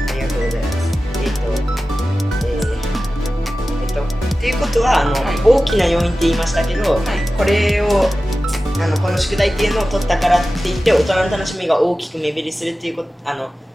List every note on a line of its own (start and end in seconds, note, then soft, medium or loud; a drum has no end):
0.00 0.18 E1 loud
0.00 0.17 G3 medium
0.00 0.17 B3 medium
0.00 0.17 D4 medium
0.00 0.17 E4 medium
0.00 0.17 B4 loud
0.00 0.90 B4 medium
0.00 2.37 D5 medium
0.00 0.90 E5 medium
0.00 0.89 D6 medium
0.09 0.19 D5 medium
0.09 clap loud
0.09 closed hi-hat medium
0.20 0.28 E1 loud
0.20 0.28 G3 medium
0.20 0.28 B3 medium
0.20 0.28 D4 medium
0.20 0.26 E4 medium
0.20 0.28 E4 medium
0.20 0.28 B4 loud
0.30 0.64 E1 loud
0.30 0.60 G3 medium
0.30 0.60 B3 medium
0.30 0.37 D4 medium
0.30 0.60 D4 medium
0.30 0.60 E4 medium
0.30 0.60 C#5 medium
0.30 closed hi-hat medium
0.41 0.45 D5 medium
0.41 0.72 B6 medium
0.51 closed hi-hat medium
0.62 0.70 E2 loud
0.62 0.70 G3 loud
0.62 0.70 B3 medium
0.62 0.66 D4 loud
0.62 0.70 D4 loud
0.62 0.70 E4 medium
0.62 0.70 C#5 loud
0.72 0.91 E2 loud
0.72 0.91 G3 loud
0.72 0.91 B3 loud
0.72 0.91 D4 medium
0.72 0.91 E4 medium
0.72 0.83 D5 medium
0.72 0.91 D5 loud
0.72 closed hi-hat medium
0.83 0.89 E4 medium
0.93 1.12 G1 loud
0.93 1.12 G3 loud
0.93 1.12 B3 medium
0.93 1.00 D4 medium
0.93 1.12 D4 loud
0.93 1.12 F#4 loud
0.93 1.12 A4 loud
0.93 2.40 A4 medium
0.93 4.28 F#5 medium
0.93 2.40 B5 medium
0.93 kick loud
0.93 closed hi-hat medium
1.05 1.08 B4 medium
1.14 1.45 G1 loud
1.14 1.44 G3 loud
1.14 1.44 B3 loud
1.14 1.44 D4 loud
1.14 1.44 F#4 medium
1.14 1.44 A4 loud
1.14 closed hi-hat medium
1.26 1.29 D4 loud
1.26 snare medium
1.35 1.46 B4 medium
1.35 closed hi-hat medium
1.47 1.87 G1 loud
1.47 1.87 G3 medium
1.47 1.87 B3 medium
1.47 1.87 D4 medium
1.47 1.53 F#4 medium
1.47 1.87 F#4 medium
1.47 1.87 A4 loud
1.57 1.64 D4 medium
1.57 closed hi-hat medium
1.68 1.72 B4 medium
1.68 1.77 E6 loud
1.78 clap loud
1.78 closed hi-hat medium
1.89 2.00 G1 loud
1.89 1.97 G3 medium
1.89 1.97 B3 medium
1.89 1.93 D4 loud
1.89 1.97 D4 medium
1.89 1.97 F#4 medium
1.89 1.97 A4 loud
1.89 1.98 D6 medium
1.99 2.29 G2 loud
1.99 2.29 G3 medium
1.99 2.29 B3 medium
1.99 2.29 D4 medium
1.99 2.29 F#4 medium
1.99 2.29 B4 medium
1.99 2.09 B4 medium
1.99 closed hi-hat medium
2.10 2.16 F#4 medium
2.20 2.27 D4 medium
2.20 closed hi-hat medium
2.31 2.39 G1 loud
2.31 2.39 G3 loud
2.31 2.39 B3 medium
2.31 2.39 D4 medium
2.31 2.39 F#4 medium
2.31 2.35 B4 medium
2.31 2.39 B4 loud
2.31 2.40 G6 loud
2.41 2.60 D1 loud
2.41 2.60 F#3 loud
2.41 2.60 B3 medium
2.41 2.60 D4 medium
2.41 2.60 E4 loud
2.41 7.65 B4 medium
2.41 2.60 D5 loud
2.41 7.65 E5 medium
2.41 4.29 D6 medium
2.41 kick medium
2.41 closed hi-hat medium
2.52 2.56 D4 loud
2.62 2.81 D1 loud
2.62 2.81 F#3 loud
2.62 2.81 B3 loud
2.62 2.81 D4 loud
2.62 2.81 E4 loud
2.62 2.81 A4 loud
2.62 2.73 B4 medium
2.62 2.73 F#6 medium
2.62 kick loud
2.62 closed hi-hat medium
2.73 2.79 E4 medium
2.83 3.14 D1 loud
2.83 3.13 F#3 loud
2.83 3.13 B3 loud
2.83 2.90 D4 medium
2.83 3.13 D4 medium
2.83 3.13 E4 medium
2.83 3.13 A4 loud
2.83 closed hi-hat medium
2.95 2.98 B4 medium
2.95 3.04 D6 medium
2.95 snare medium
3.04 closed hi-hat medium
3.16 3.56 D1 loud
3.16 3.55 F#3 medium
3.16 3.55 B3 medium
3.16 3.19 D4 loud
3.16 3.55 D4 medium
3.16 3.55 E4 medium
3.16 3.55 A4 loud
3.25 3.36 B4 medium
3.25 closed hi-hat medium
3.37 3.43 E4 medium
3.47 3.54 D4 medium
3.47 3.54 D6 medium
3.47 clap loud
3.47 closed hi-hat medium
3.58 3.66 D1 loud
3.58 3.66 F#3 medium
3.58 3.66 B3 medium
3.58 3.66 D4 medium
3.58 3.66 E4 medium
3.58 3.66 A4 loud
3.58 3.62 B4 medium
3.58 3.64 D6 medium
3.68 4.19 D1 loud
3.68 4.19 F#3 medium
3.68 4.19 B3 medium
3.68 4.19 D4 medium
3.68 3.78 D4 loud
3.68 4.19 E4 medium
3.68 4.19 B4 medium
3.68 closed hi-hat medium
3.79 3.85 E4 medium
3.89 3.99 F#4 medium
3.89 closed hi-hat medium
4.10 4.17 E5 medium
4.10 closed hi-hat medium
4.21 4.29 D2 loud
4.21 4.29 F#3 loud
4.21 4.29 B3 loud
4.21 4.29 D4 medium
4.21 4.29 E4 medium
4.21 4.29 B4 loud
4.21 4.30 D5 loud
4.31 4.51 E1 loud
4.31 4.50 G3 loud
4.31 4.50 B3 medium
4.31 4.50 D4 loud
4.31 4.50 B4 loud
4.31 4.42 D5 medium
4.31 9.13 D5 medium
4.31 7.66 D6 medium
4.31 kick loud
4.31 closed hi-hat medium
4.43 4.49 E4 medium
4.52 4.83 E1 loud
4.52 4.82 G3 loud
4.52 4.82 B3 medium
4.52 4.59 D4 medium
4.52 4.82 D4 loud
4.52 4.82 E4 medium
4.52 4.82 B4 loud
4.52 closed hi-hat medium
4.64 4.67 D5 medium
4.64 snare medium
4.73 4.84 B4 medium
4.73 closed hi-hat medium
4.85 5.25 E1 medium
4.85 5.24 G3 medium
4.85 5.24 B3 medium
4.85 5.24 D4 medium
4.85 4.88 D4 loud
4.85 5.24 E4 medium
4.85 5.24 B4 loud
4.95 5.05 D5 medium
4.95 closed hi-hat medium
5.06 5.12 E4 medium
5.06 5.15 E6 loud
5.16 5.23 D4 medium
5.16 clap loud
5.16 closed hi-hat medium
5.27 5.35 E1 medium
5.27 5.34 G3 medium
5.27 5.35 B3 medium
5.27 5.35 D4 medium
5.27 5.34 E4 medium
5.27 5.34 B4 loud
5.27 5.31 D5 medium
5.27 5.36 D6 medium
5.37 5.67 E1 loud
5.37 5.67 G3 medium
5.37 5.67 B3 medium
5.37 5.67 D4 medium
5.37 5.67 E4 medium
5.37 5.47 B4 medium
5.37 5.67 C#5 medium
5.37 closed hi-hat medium
5.48 5.52 D4 loud
5.58 5.68 D5 medium
5.58 closed hi-hat medium
5.69 5.77 E1 loud
5.69 5.77 G3 loud
5.69 5.77 B3 medium
5.69 5.77 D4 medium
5.69 5.77 E4 medium
5.69 5.75 E4 medium
5.69 5.77 C#5 loud
5.69 5.79 G6 medium
5.79 5.98 E1 loud
5.79 5.98 G3 loud
5.79 5.98 B3 medium
5.79 5.86 D4 medium
5.79 5.98 D4 medium
5.79 5.98 E4 loud
5.79 5.98 D5 loud
5.79 kick medium
5.79 closed hi-hat medium
5.90 5.94 D5 medium
6.00 6.20 E1 loud
6.00 6.19 G3 loud
6.00 6.19 B3 medium
6.00 6.19 D4 medium
6.00 6.19 E4 medium
6.00 6.11 B4 medium
6.00 6.19 B4 loud
6.00 kick loud
6.00 closed hi-hat medium
6.12 6.15 D4 loud
6.21 6.52 E1 loud
6.21 6.51 G3 loud
6.21 6.51 B3 medium
6.21 6.51 D4 medium
6.21 6.51 E4 loud
6.21 6.51 B4 loud
6.21 6.32 D5 medium
6.21 closed hi-hat medium
6.33 6.39 E4 medium
6.33 snare medium
6.42 6.49 D4 medium
6.42 closed hi-hat medium
6.54 6.94 E1 loud
6.54 6.93 G3 medium
6.54 6.93 B3 medium
6.54 6.93 D4 medium
6.54 6.93 E4 medium
6.54 6.93 B4 loud
6.54 6.58 D5 medium
6.54 6.63 G6 medium
6.63 6.74 B4 medium
6.63 closed hi-hat medium
6.75 6.79 D4 loud
6.75 6.84 A6 loud
6.85 6.95 D5 medium
6.85 clap loud
6.85 closed hi-hat medium
6.96 7.04 E1 loud
6.96 7.03 G3 medium
6.96 7.04 B3 medium
6.96 7.04 D4 medium
6.96 7.03 E4 medium
6.96 7.02 E4 medium
6.96 7.04 B4 loud
7.06 7.40 E1 loud
7.06 7.36 G3 medium
7.06 7.36 B3 medium
7.06 7.13 D4 medium
7.06 7.36 D4 medium
7.06 7.36 E4 medium
7.06 7.36 C#5 medium
7.06 closed hi-hat medium
7.17 7.21 D5 medium
7.17 7.48 B6 medium
7.27 7.38 B4 medium
7.27 closed hi-hat medium
7.38 7.46 E2 loud
7.38 7.46 G3 loud
7.38 7.46 B3 medium
7.38 7.42 D4 loud
7.38 7.46 D4 loud
7.38 7.46 E4 loud
7.38 7.46 C#5 loud
7.48 7.67 E2 loud
7.48 7.67 G3 loud
7.48 7.67 B3 medium
7.48 7.67 D4 medium
7.48 7.67 E4 medium
7.48 7.59 D5 medium
7.48 7.67 D5 loud
7.48 closed hi-hat medium
7.60 7.66 E4 medium
7.69 7.89 G1 loud
7.69 7.88 G3 loud
7.69 7.88 B3 medium
7.69 7.76 D4 medium
7.69 7.88 D4 loud
7.69 7.88 F#4 loud
7.69 7.88 A4 loud
7.69 9.16 A4 medium
7.69 11.04 F#5 medium
7.69 9.16 B5 medium
7.69 kick loud
7.69 closed hi-hat medium
7.81 7.84 B4 medium
7.90 8.21 G1 loud
7.90 8.20 G3 loud
7.90 8.20 B3 medium
7.90 8.20 D4 loud
7.90 8.20 F#4 medium
7.90 8.01 A4 medium
7.90 8.20 A4 loud
7.90 closed hi-hat medium
8.02 8.05 D4 loud
8.02 snare medium
8.11 8.22 B4 medium
8.11 closed hi-hat medium
8.23 8.63 G1 loud
8.23 8.63 G3 medium
8.23 8.63 B3 medium
8.23 8.63 D4 medium
8.23 8.29 F#4 medium
8.23 8.63 F#4 medium
8.23 8.63 A4 loud
8.33 8.40 D4 medium
8.33 closed hi-hat medium
8.44 8.48 B4 medium
8.44 8.53 E6 loud
8.54 8.64 A4 medium
8.54 clap loud
8.54 closed hi-hat medium
8.65 8.73 G1 loud
8.65 8.73 G3 medium
8.65 8.73 B3 medium
8.65 8.73 D4 medium
8.65 8.69 D4 loud
8.65 8.73 F#4 medium
8.65 8.73 A4 loud
8.65 8.75 D6 loud
8.75 9.05 G2 loud
8.75 9.05 G3 medium
8.75 9.05 B3 medium
8.75 9.05 D4 medium
8.75 9.05 F#4 medium
8.75 8.85 B4 medium
8.75 9.05 B4 medium
8.75 closed hi-hat medium
8.86 8.92 F#4 medium
8.96 9.03 D4 medium
8.96 closed hi-hat medium
9.07 9.15 G2 loud
9.07 9.15 G3 loud
9.07 9.15 B3 medium
9.07 9.15 D4 medium
9.07 9.15 F#4 medium
9.07 9.11 B4 medium
9.07 9.15 B4 loud
9.07 9.17 G6 medium
9.17 9.36 D1 loud
9.17 9.36 F#3 loud
9.17 9.36 B3 loud
9.17 9.36 D4 medium
9.17 9.36 E4 medium
9.17 9.28 A4 medium
9.17 11.05 B4 medium
9.17 9.36 D5 loud
9.17 11.05 E5 medium
9.17 11.06 D6 medium
9.17 kick medium
9.17 closed hi-hat medium
9.29 9.32 D4 loud
9.38 9.58 D1 loud
9.38 9.57 F#3 loud
9.38 9.57 B3 loud
9.38 9.57 D4 medium
9.38 9.57 E4 loud
9.38 9.57 A4 loud
9.38 9.49 B4 medium
9.38 9.49 F#6 loud
9.38 kick loud
9.38 closed hi-hat medium
9.50 9.56 E4 medium
9.59 9.90 D1 loud
9.59 9.89 F#3 loud
9.59 9.89 B3 loud
9.59 9.89 D4 loud
9.59 9.66 D4 medium
9.59 9.89 E4 loud
9.59 9.89 A4 loud
9.59 clap medium
9.59 closed hi-hat medium
9.71 9.74 B4 medium
9.71 9.80 D6 medium
9.71 snare medium
9.80 9.91 A4 medium
9.80 closed hi-hat medium
9.92 10.32 D1 medium
9.92 10.31 F#3 medium
9.92 10.31 B3 medium
9.92 10.31 D4 medium
9.92 9.96 D4 loud
9.92 10.31 E4 medium
9.92 10.31 A4 loud
10.02 10.12 B4 medium
10.02 closed hi-hat medium
10.13 10.19 E4 medium
10.23 10.30 D4 medium
10.23 10.30 D6 medium
10.23 snare medium
10.23 clap loud
10.23 closed hi-hat medium
10.34 10.42 D1 loud
10.34 10.42 F#3 medium
10.34 10.42 B3 medium
10.34 10.42 D4 medium
10.34 10.42 E4 medium
10.34 10.42 A4 loud
10.34 10.38 B4 medium
10.34 10.41 D6 medium
10.34 snare medium
10.44 10.74 D1 loud
10.44 10.74 F#3 medium
10.44 10.74 B3 medium
10.44 10.74 D4 medium
10.44 10.48 D4 medium
10.44 10.74 E4 medium
10.44 10.74 B4 medium
10.44 closed hi-hat medium
10.55 10.61 A4 medium
10.55 snare medium
10.65 10.69 E4 medium
10.65 snare medium
10.65 closed hi-hat medium
10.76 10.88 D1 loud
10.76 10.84 F#3 loud
10.76 10.84 B3 medium
10.76 10.84 D4 medium
10.76 10.84 E4 medium
10.76 10.84 B4 loud
10.76 kick medium
10.86 11.05 D2 loud
10.86 11.05 F#3 loud
10.86 11.05 B3 medium
10.86 11.05 D4 medium
10.86 10.90 D4 medium
10.86 11.05 E4 loud
10.86 11.05 D5 loud
10.86 snare loud
10.86 closed hi-hat medium
10.97 11.04 E4 medium
10.97 snare medium
11.05 11.54 E2 medium
11.05 11.54 E3 medium
11.05 11.54 G3 medium
11.05 11.54 D4 medium
11.05 11.54 F#4 medium
11.05 11.54 G4 medium
11.05 11.54 D5 medium
11.05 impact medium
11.09 11.54 E5 medium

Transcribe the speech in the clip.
ありがとうございます。えっ、と、えー、えっ、と、っていうことは、あの、はい。大きな要因って言いましたけど、はい。これを、あの、この宿題っていうのを取ったからって言って、大人の楽しみが大きく目減りするっていうこと、あの、こ